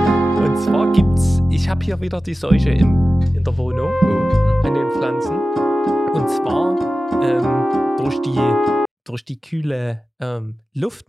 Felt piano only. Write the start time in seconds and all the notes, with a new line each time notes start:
0.06 G#3 C4 F4
0.37 G#3 C4 F4
0.67 G#3 C4 F4
0.98 F3 G#3 C4
2.50 F3 G#3 C4
2.80 F3 G#3 C4
4.02 F3 G#3 C4
4.64 C#4 D#4 F4
4.95 C#4 D#4 F4
5.24 C#4 D#4 F4
5.56 C#4 D#4 F4
5.86 C#4 D#4 F4
6.18 C#4 D#4 F4
6.49 C#4 D#4 F4
6.80 C#4 D#4 F4
7.12 C#4 D#4 F4
7.43 C#4 D#4 F4
7.74 C#4 D#4 F4
8.05 C#4 D#4 F4
8.36 C#4 D#4 F4
8.67 C#4 D#4 F4